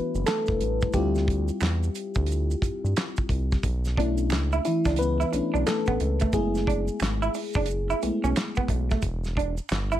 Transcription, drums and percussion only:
0.15 maracas
0.27 finger snap, snare, clap, closed hi-hat, maracas
0.46 kick, maracas
0.61 closed hi-hat
0.81 kick, maracas
0.93 kick, closed hi-hat, maracas
1.15 snare, maracas
1.28 kick, closed hi-hat
1.48 maracas
1.61 finger snap, snare, clap, closed hi-hat, maracas
1.83 maracas
1.95 closed hi-hat, maracas
2.15 kick, maracas
2.26 closed hi-hat
2.32 maracas
2.51 maracas
2.62 kick, closed hi-hat, maracas
2.85 maracas
2.97 finger snap, snare, clap, closed hi-hat, maracas
3.16 kick, maracas
3.29 kick, closed hi-hat
3.52 kick, snare, maracas
3.63 kick, closed hi-hat, maracas
3.85 snare, maracas
3.97 kick, closed hi-hat
4.18 maracas
4.30 finger snap, snare, clap, closed hi-hat, maracas
4.52 maracas
4.65 closed hi-hat, maracas
4.85 kick, snare, closed hi-hat, maracas
4.96 closed hi-hat
5.02 maracas
5.21 maracas
5.33 closed hi-hat, maracas
5.55 maracas
5.67 finger snap, snare, clap, closed hi-hat, maracas
5.86 kick, maracas
6.00 closed hi-hat
6.20 kick, closed hi-hat, maracas
6.33 kick, closed hi-hat, maracas
6.55 snare, maracas
6.67 kick, closed hi-hat
6.88 maracas
7.00 finger snap, snare, clap, closed hi-hat, maracas
7.22 maracas
7.34 open hi-hat, maracas
7.53 kick, maracas
7.66 closed hi-hat
7.70 maracas
7.90 maracas
8.02 closed hi-hat, maracas
8.24 maracas
8.36 finger snap, snare, clap, closed hi-hat, maracas
8.55 kick, maracas
8.68 kick, closed hi-hat
8.91 kick, snare, maracas
9.02 kick, closed hi-hat, maracas
9.24 snare, maracas
9.37 kick, closed hi-hat
9.57 maracas
9.69 finger snap, snare, clap, closed hi-hat, maracas
9.92 maracas

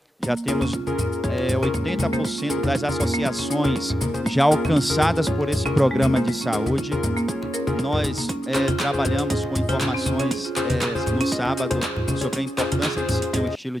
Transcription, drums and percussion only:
0.23 kick, shaker
0.37 shaker
0.48 muted conga, shaker
0.61 high conga, shaker
0.73 kick, shaker
0.87 high conga, shaker
0.98 muted conga, low conga, shaker
1.12 shaker
1.24 kick, low conga, shaker
1.38 muted conga
1.49 low conga, shaker
1.63 high conga, shaker
1.74 kick, muted conga, high conga, low conga, shaker
1.99 high conga, shaker
2.13 muted conga, shaker
2.25 kick, shaker
2.39 shaker
2.50 muted conga, shaker
2.63 high conga, shaker
2.75 kick, shaker
2.88 high conga, shaker
3.00 muted conga, low conga, shaker
3.14 shaker
3.25 kick, shaker
3.39 muted conga
3.51 shaker
3.64 high conga, shaker
3.76 kick, muted conga, shaker
3.90 low conga
4.01 high conga, shaker
4.14 muted conga, shaker
4.26 kick, shaker
4.40 shaker
4.52 muted conga, shaker
4.65 high conga, shaker
4.76 kick, shaker
4.90 high conga, shaker
5.02 muted conga, low conga, shaker
5.16 shaker
5.27 kick, low conga, shaker
5.41 muted conga
5.52 low conga, shaker
5.66 high conga, shaker
5.77 kick, muted conga, high conga, low conga, shaker
6.02 high conga, shaker
6.16 muted conga, shaker
6.28 kick, shaker
6.42 shaker
6.53 kick, muted conga, shaker
6.66 high conga, shaker
6.78 kick, shaker
6.92 high conga, shaker
7.03 muted conga, low conga, shaker
7.17 shaker
7.28 kick, shaker
7.43 muted conga
7.54 shaker
7.67 high conga, shaker
7.79 kick, muted conga, shaker
7.93 low conga
8.04 high conga, shaker
8.18 muted conga, shaker
8.29 kick, closed hi-hat, shaker
8.43 shaker
8.54 clap, closed hi-hat, muted conga, shaker
8.68 closed hi-hat, high conga, shaker
8.80 kick, clap, closed hi-hat, shaker
8.94 high conga, shaker
9.05 closed hi-hat, muted conga, low conga, shaker
9.19 closed hi-hat, shaker
9.30 kick, closed hi-hat, low conga, shaker
9.43 muted conga
9.55 closed hi-hat, low conga, shaker
9.69 closed hi-hat, high conga, shaker
9.79 kick, clap, closed hi-hat, muted conga, high conga, low conga, shaker
10.06 high conga, shaker
10.20 closed hi-hat, muted conga, shaker
10.31 kick, closed hi-hat, shaker
10.45 shaker
10.56 clap, closed hi-hat, muted conga, shaker
10.70 closed hi-hat, high conga, shaker
10.81 kick, clap, closed hi-hat, shaker
10.95 high conga, shaker
11.06 closed hi-hat, muted conga, low conga, shaker
11.21 closed hi-hat, shaker
11.32 kick, closed hi-hat, shaker
11.45 muted conga
11.57 closed hi-hat, shaker
11.71 closed hi-hat, high conga, shaker
11.82 kick, clap, closed hi-hat, muted conga, shaker
11.96 low conga
12.08 high conga, shaker
12.21 closed hi-hat, muted conga, shaker
12.33 kick, closed hi-hat, shaker
12.47 shaker
12.58 clap, closed hi-hat, muted conga, shaker
12.72 closed hi-hat, high conga, shaker
12.83 kick, clap, closed hi-hat, shaker
12.97 high conga, shaker
13.09 closed hi-hat, muted conga, low conga, shaker
13.22 closed hi-hat, shaker
13.33 kick, closed hi-hat, low conga, shaker
13.47 muted conga

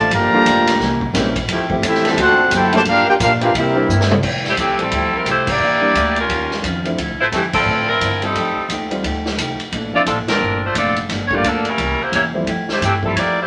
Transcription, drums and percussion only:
0.11 kick, ride
0.46 kick, hi-hat pedal, ride
0.67 snare, ride
0.80 kick, snare
1.01 kick
1.14 kick, snare, hi-hat pedal, ride
1.36 kick, ride
1.48 kick, ride
1.70 kick
1.83 kick, hi-hat pedal, ride
1.94 snare
2.05 snare, ride
2.17 kick, ride
2.51 kick, hi-hat pedal, ride
2.72 ride
2.85 kick, ride
3.20 kick, hi-hat pedal, ride
3.41 ride
3.54 kick, ride
3.90 hi-hat pedal
4.01 snare
4.11 mid tom
4.23 kick, crash
4.44 snare
4.57 kick, hi-hat pedal, ride
4.79 ride
4.91 kick, ride
5.26 kick, hi-hat pedal, ride
5.47 kick, crash
5.95 kick, hi-hat pedal, ride
6.16 ride
6.29 kick, ride
6.51 snare
6.63 kick, hi-hat pedal, ride
6.85 ride
6.98 kick, ride
7.32 kick, snare, hi-hat pedal, ride
7.53 kick, crash
8.01 kick, hi-hat pedal, ride
8.22 ride
8.35 kick, ride
8.69 kick, hi-hat pedal, ride
8.91 ride
9.04 kick, ride
9.26 snare
9.38 kick, hi-hat pedal, ride
9.60 ride
9.72 kick, ride
10.06 kick, hi-hat pedal, ride
10.28 snare, ride
10.75 kick, hi-hat pedal, ride
10.96 ride
11.09 kick, snare, ride
11.31 kick
11.44 kick, hi-hat pedal, ride
11.65 ride
11.78 kick, ride
12.12 kick, hi-hat pedal, ride
12.47 kick, ride
12.69 snare
12.81 kick, hi-hat pedal, ride
13.03 kick
13.16 kick, ride

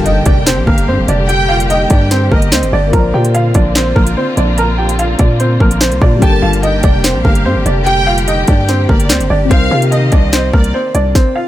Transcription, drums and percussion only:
0.06 closed hi-hat
0.26 kick, closed hi-hat
0.47 snare, clap, closed hi-hat
0.67 kick
0.78 closed hi-hat
1.08 closed hi-hat
1.29 closed hi-hat
1.60 closed hi-hat
1.70 closed hi-hat
1.90 kick, closed hi-hat
2.11 snare, closed hi-hat
2.32 kick
2.42 closed hi-hat
2.52 snare, clap, closed hi-hat
2.63 closed hi-hat
2.93 kick, closed hi-hat
3.25 closed hi-hat
3.35 closed hi-hat
3.54 kick, closed hi-hat
3.75 snare, clap, closed hi-hat
3.96 kick
4.07 closed hi-hat
4.37 closed hi-hat
4.58 closed hi-hat
4.89 closed hi-hat
4.99 closed hi-hat
5.19 kick, closed hi-hat
5.40 closed hi-hat
5.60 kick
5.71 closed hi-hat
5.81 snare, clap, closed hi-hat
5.92 closed hi-hat
6.02 kick
6.22 kick, closed hi-hat
6.53 closed hi-hat
6.63 closed hi-hat
6.83 kick, closed hi-hat
7.04 snare, clap, closed hi-hat
7.25 kick
7.35 closed hi-hat
7.66 closed hi-hat
7.86 closed hi-hat
8.18 closed hi-hat
8.28 closed hi-hat
8.48 kick, closed hi-hat
8.69 snare, closed hi-hat
8.89 kick
9.00 closed hi-hat
9.10 snare, clap, closed hi-hat
9.20 closed hi-hat
9.51 kick, closed hi-hat
9.82 closed hi-hat
9.92 closed hi-hat
10.12 kick, closed hi-hat
10.33 snare, clap, closed hi-hat
10.53 kick
10.64 closed hi-hat
10.95 closed hi-hat
11.15 kick, snare

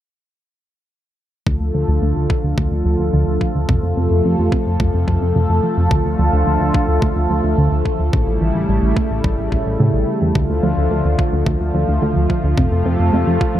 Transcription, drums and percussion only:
1.47 kick
2.30 kick
2.58 kick
3.41 kick
3.69 kick
4.52 kick
4.80 kick
5.08 kick
5.91 kick
6.74 kick
7.02 kick
7.85 kick
8.13 kick
8.97 kick
9.24 kick
9.52 kick
10.35 kick
11.19 kick
11.46 kick
12.30 kick
12.58 kick
13.41 kick

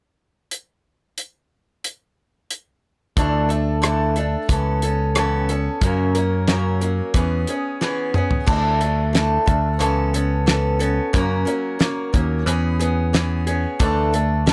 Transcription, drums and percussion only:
0.51 closed hi-hat
1.18 closed hi-hat
1.84 closed hi-hat
2.51 closed hi-hat
3.17 kick, closed hi-hat
3.50 closed hi-hat
3.83 cross-stick, closed hi-hat
4.16 closed hi-hat
4.49 kick, closed hi-hat
4.82 closed hi-hat
5.15 cross-stick, closed hi-hat
5.49 closed hi-hat
5.81 kick, closed hi-hat
6.15 closed hi-hat
6.48 snare, closed hi-hat
6.82 closed hi-hat
7.14 kick, closed hi-hat
7.47 closed hi-hat
7.81 snare
8.14 mid tom
8.31 floor tom
8.48 kick, crash
8.81 closed hi-hat
9.15 snare, closed hi-hat
9.47 kick, closed hi-hat
9.80 closed hi-hat
10.14 closed hi-hat
10.47 snare, closed hi-hat
10.80 closed hi-hat
11.14 kick, closed hi-hat
11.47 closed hi-hat
11.80 snare, closed hi-hat
12.14 kick, closed hi-hat
12.47 closed hi-hat
12.81 closed hi-hat
13.14 snare, closed hi-hat
13.47 closed hi-hat
13.80 kick, closed hi-hat
14.14 closed hi-hat
14.47 snare, closed hi-hat

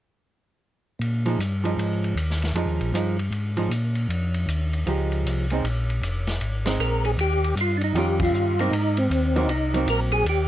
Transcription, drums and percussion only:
1.01 ride
1.26 ride
1.40 hi-hat pedal, ride
1.65 ride
1.79 ride
2.04 ride
2.17 hi-hat pedal, ride
2.30 snare
2.42 snare, ride
2.55 ride
2.81 ride
2.95 hi-hat pedal, ride
3.19 ride
3.32 ride
3.57 ride
3.71 hi-hat pedal, ride
3.95 ride
4.10 ride
4.34 ride
4.48 hi-hat pedal, ride
4.73 ride
4.87 ride
5.12 ride
5.27 hi-hat pedal, ride
5.50 ride
5.65 ride
5.90 ride
6.03 hi-hat pedal, ride
6.27 snare, ride
6.41 ride
6.66 snare, ride
6.80 hi-hat pedal, ride
7.05 ride
7.19 ride
7.44 ride
7.57 hi-hat pedal, ride
7.81 ride
7.95 ride
8.20 kick, ride
8.34 hi-hat pedal
8.59 ride
8.73 ride
8.97 ride
9.11 hi-hat pedal, ride
9.36 ride
9.49 ride
9.74 ride
9.87 hi-hat pedal, ride
10.11 ride
10.26 ride

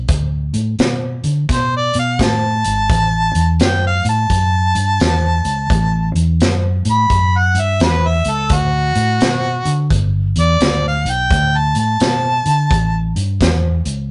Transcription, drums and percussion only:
0.08 kick, closed hi-hat
0.54 closed hi-hat
0.79 snare, closed hi-hat
1.24 closed hi-hat
1.49 kick, snare, closed hi-hat
1.94 closed hi-hat
2.19 kick, snare, closed hi-hat
2.64 closed hi-hat
2.90 kick, closed hi-hat
3.35 closed hi-hat
3.60 snare, closed hi-hat
4.05 closed hi-hat
4.30 kick, closed hi-hat
4.75 closed hi-hat
5.00 snare, closed hi-hat
5.45 closed hi-hat
5.70 kick, closed hi-hat
6.16 closed hi-hat
6.40 snare, closed hi-hat
6.85 closed hi-hat
7.10 kick, closed hi-hat
7.55 closed hi-hat
7.80 snare, closed hi-hat
8.25 closed hi-hat
8.50 kick, closed hi-hat
8.95 closed hi-hat
9.21 snare, closed hi-hat
9.65 closed hi-hat
9.90 kick, closed hi-hat
10.36 closed hi-hat
10.61 snare, closed hi-hat
11.06 closed hi-hat
11.31 kick, closed hi-hat
11.75 closed hi-hat
12.00 snare, closed hi-hat
12.46 closed hi-hat
12.71 kick, closed hi-hat
13.16 closed hi-hat
13.41 kick, snare, closed hi-hat
13.85 closed hi-hat

